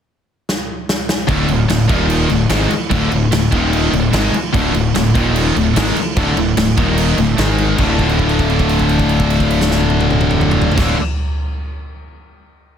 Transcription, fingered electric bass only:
1.29 D1
1.48 D1
1.70 D1
1.89 D#1
2.31 D1
2.50 G#1
2.71 muted fingered electric bass stroke
2.91 D1
3.12 D1
3.31 D1
3.52 D#1
3.93 D1
4.13 G#1
4.34 muted fingered electric bass stroke
4.54 D1
4.74 D1
4.95 D1
5.15 D#1
5.56 D1
5.76 G#1
5.97 muted fingered electric bass stroke
6.17 D1
6.36 D1
6.57 D1
6.78 D#1
7.17 D1
7.38 G#1
7.79 D1
10.78 D1

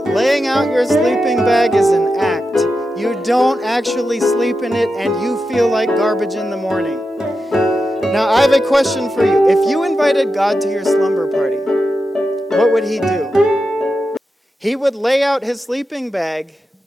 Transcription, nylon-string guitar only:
0.06 F4
0.24 E4
0.55 D4
0.90 F#4
1.38 F#4
1.73 G4
2.22 A4
2.56 F4
4.72 A#4
5.05 G#4
5.53 F#4
6.70 E4
7.20 D4
7.54 F#4
8.03 C#5
8.37 B4
8.85 A4
9.20 G4
10.23 F#4
13.02 F#4
13.35 A4

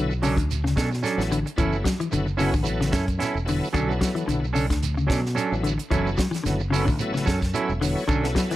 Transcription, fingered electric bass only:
Already playing: B1
0.37 D2
0.77 B2
1.18 A1
1.59 F#1
2.13 F#1
2.54 A1
2.93 F#2
3.35 E1
3.75 B1
4.28 B1
4.70 D2
5.10 B2
5.52 A1
5.92 F#1
6.46 F#1
6.89 A1
7.27 F#2
7.69 E1
8.08 B1

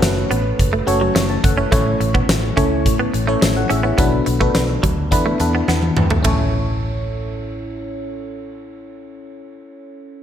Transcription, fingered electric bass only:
0.02 F#1
0.31 A1
0.60 F#1
0.88 F#1
1.16 F#1
1.44 F#1
1.72 A1
2.00 A1
2.29 A1
2.58 C#2
2.86 A1
3.14 A1
3.42 A1
3.71 A1
3.98 B1
4.27 B1
4.55 B1
4.84 D2
5.12 E2
5.40 E2
5.68 E2
5.97 E2
6.25 A1

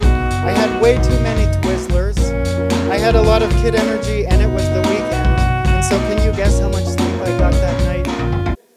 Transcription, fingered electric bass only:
0.02 B1
0.29 F#1
0.70 muted fingered electric bass stroke
0.82 B1
1.10 B2
1.37 F#1
1.62 B1
1.90 F#1
2.03 G#1
2.17 A#1
2.43 F2
2.97 C#2
3.50 C#2
3.90 muted fingered electric bass stroke
4.03 A#1
4.31 B1
4.58 F#1
4.98 muted fingered electric bass stroke
5.11 B1
5.38 B2
5.65 F#1
5.92 B1
6.18 F#1
6.32 G#1
6.45 A#1
6.72 F2
7.25 A#2
7.65 A#2
7.80 A#1
7.92 C2
8.19 A#1
8.32 F#1
8.46 G#1

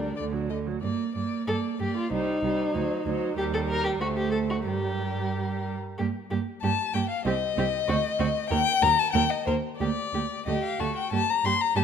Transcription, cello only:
0.17 D2
0.83 G2
1.16 G2
1.48 G2
1.80 G2
2.11 C2
2.43 C2
2.75 D2
3.06 D2
3.37 D#2
4.00 D2
4.65 G2
6.00 G2
6.31 G2
6.63 G2
6.94 G2
7.26 C2
7.57 C2
7.89 D2
8.20 D2
8.51 D#2
8.83 D#2
9.14 D#2
9.48 D#2
9.81 D2
10.13 D2
10.47 D2
10.80 D2
11.12 G2
11.44 G2
11.76 G2

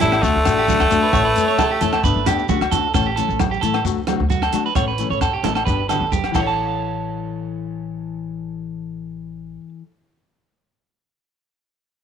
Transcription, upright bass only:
0.01 A1
0.23 D2
0.36 D2
0.46 A1
0.81 D2
0.91 D2
1.13 A1
1.81 D2
2.04 G1
2.16 G1
2.26 D2
2.49 D2
2.61 D2
2.72 D2
2.94 A1
3.29 A1
3.62 A2
3.85 D2
4.20 D2
4.53 D3
4.76 A1
5.10 A1
5.43 A1
5.67 G1
6.00 G1
6.35 A1

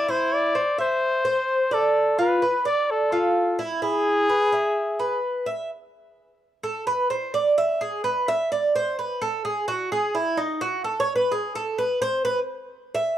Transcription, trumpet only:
Already playing: D5
0.10 C5
0.33 D5
0.81 C5
1.74 A4
2.21 B4
2.67 D5
2.91 A4
3.84 G#4

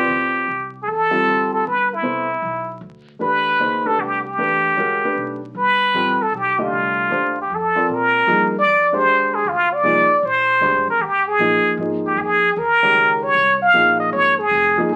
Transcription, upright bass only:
0.08 D2
0.48 C2
0.87 E2
1.26 D2
1.65 G1
2.03 C2
2.42 B1
2.81 D2
3.20 E2
3.58 D2
3.98 C2
4.38 E2
4.77 D2
5.16 B1
5.54 G1
5.94 A1
6.20 muted upright bass stroke
6.32 B1
6.73 C2
7.11 D#2
7.50 F2
7.89 A#2
8.28 G2
8.67 F2
9.05 D#2
9.44 D2
9.83 C2
10.09 muted upright bass stroke
10.23 A#1
10.61 D2
10.74 A#1
10.88 G#1
10.99 D#2
11.38 A#2
11.64 muted upright bass stroke
11.77 G#2
12.16 F2
12.56 D#2
12.95 C#2
13.35 C2
13.74 A#1
14.13 G#1
14.51 F1
14.89 G#1

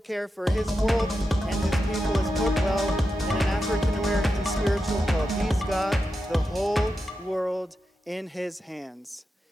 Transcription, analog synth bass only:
0.68 G#1
0.79 G#1
1.00 G#1
1.21 G#1
1.52 G#1
1.62 D#2
1.83 G#1
2.04 G#1
2.36 G#1
2.46 G#1
2.67 G#1
2.88 G#1
3.20 G#1
3.30 G#2
3.51 A1
3.72 A1
4.04 G#1
4.14 G#1
4.35 G#1
4.56 G#1
4.88 G#1
4.98 D#2
5.19 G#1
5.40 G#1

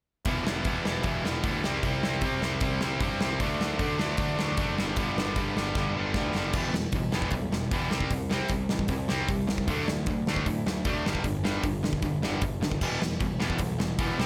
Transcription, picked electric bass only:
0.25 E1
0.65 E2
0.86 E1
1.04 E1
1.25 E1
1.44 D2
1.64 C2
1.83 C2
2.21 C3
2.41 C2
2.61 C2
2.82 C2
3.01 G2
3.21 C2
3.40 D2
3.80 D3
4.00 D2
4.18 D2
4.38 D2
4.58 F#1
4.79 G1
4.96 G1
5.37 G2
5.57 G1
5.75 G1
5.95 G1
6.15 D2
6.34 F#1
6.54 E1
6.72 E1
6.93 E1
7.12 E1
7.31 B1
7.51 E1
7.71 E1
7.90 C2
8.11 C2
8.50 C2
8.70 A1
8.89 C2
9.10 C2
9.29 C2
9.50 C2
9.68 D2
9.89 D2
10.07 D2
10.29 D2
10.46 A2
10.66 D2
10.85 D2
11.05 G1
11.24 G1
11.64 G1
11.84 E1
12.03 G1
12.23 G1
12.42 G1
12.60 F#1
12.81 E1
13.02 E1
13.21 E1
13.41 E1
13.60 B1
13.80 E1
13.98 E1
14.20 C2

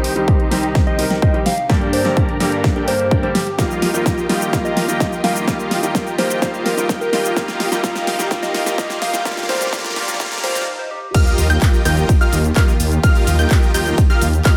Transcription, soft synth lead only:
0.87 D#5
1.11 D#5
1.46 F5
1.93 C5
2.88 C5
3.23 C5
3.35 G4
4.65 D#5
4.89 D#5
5.24 F5
6.18 C5
6.42 C5
6.54 C5
6.66 A#4
7.01 A#4
8.43 D#5
8.66 D#5
9.02 F5
9.49 C5
10.43 C5
10.79 C5
10.91 G4

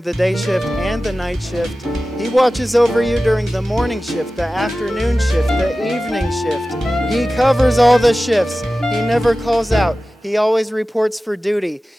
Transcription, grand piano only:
0.63 D3 A#3 C4 A4
1.83 F#3 C4 D4 A4
2.12 F#3 C4 D4 A4
2.86 G3 A#3 F4 A4
3.76 F3 C4 D4 A4
4.08 F3 C4 D4 A4
5.48 D#3 A#3 C4 G4
5.79 D#3 A#3 C4 G4
6.69 D#3 A3 C4 F4
6.99 D#3 A3 C4 D#4
8.03 D3 A#3 C4 A4
9.11 D3 A#3 C4 A4
9.72 D3 A#3 C4 A4

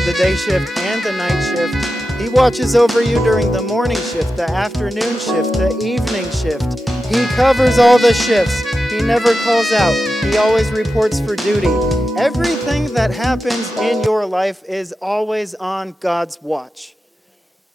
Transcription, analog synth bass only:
Already playing: C#2
0.23 C#2
0.50 C#3
1.30 C#2
1.56 C#3
1.73 C#3
2.00 C#2
2.09 C#2
2.36 C#2
2.63 C#3
3.06 C#2
3.16 B1
3.33 F#1
3.42 B1
3.69 B2
3.85 B2
4.12 B1
4.22 B1
4.48 B1
4.75 B2
5.54 B1
5.81 B2
5.98 B2
6.24 B1
6.34 B1
6.61 B2
6.87 B2
7.04 B1
7.14 B2
7.30 B1
7.57 G#1
7.67 C#2
7.93 C#3
8.10 C#3
8.37 C#2
8.46 C#2
8.73 C#2
9.00 C#3
9.79 C#2
10.06 C#3
10.23 C#3
10.49 C#2
10.59 C#2
10.85 C#2
11.12 C#3
11.55 C#2
11.65 B1
11.82 F#1
11.91 B1
12.19 B2
12.35 B2
12.62 B1
12.71 B1
12.98 B1
13.24 B2

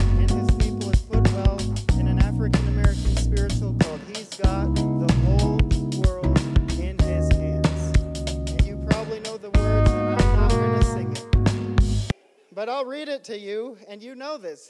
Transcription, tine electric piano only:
Already playing: G#2 G#3 A#3 B3 F#4
0.29 G#2 G#3 A#3 B3 F#4
1.12 G#2 G#3 A#3 B3 F#4
1.88 F#3 A#3 B3 C#4 D#4
4.43 C#3 G#3 B3 D#4 E4
4.75 C#3 G#3 B3 D#4 E4
5.41 C#3 G#3 B3 D#4 E4
6.22 C#3 G#3 B3 D#4 E4
6.98 D#3 A#3 C#4 F#4 D#5
9.54 G#2 G#3 A#3 B3 F#4
9.85 G#2 G#3 A#3 B3 F#4
10.51 G#2 B2 G#3 A#3 F#4
11.33 G#2 G#3 A#3 B3 F#4

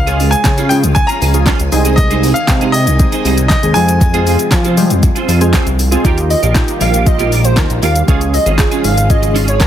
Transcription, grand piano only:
Already playing: F5
0.31 G#5
0.69 G5
0.95 G#5
1.07 A#5
1.96 D#5
2.34 F5
2.72 D#5
3.48 D#5
3.74 G#5

